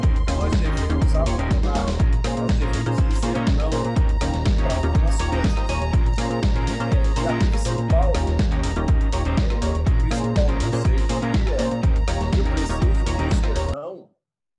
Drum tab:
HH |xxoxxxoxxxoxxxoo|xxoxxxoxxooxxxox|xxoxxxoxxxoxxxox|xxoxxxoxxooxxxox|
SD |--roo-------oooo|--r-o-------or--|--roo-------or--|--r-o-------or--|
BD |o---o---o---o---|o---o---o---o---|o---o---o---o---|o---o---o---o---|

HH |xxoxxxoxxxoxxxox|xxoxxxoxxooxxxox|xxoxxxoxxxoxxxox|
SD |--roo-------or--|--r-o-------or--|--roo-------or--|
BD |o---o---o---o---|o---o---o---o---|o---o---o---o---|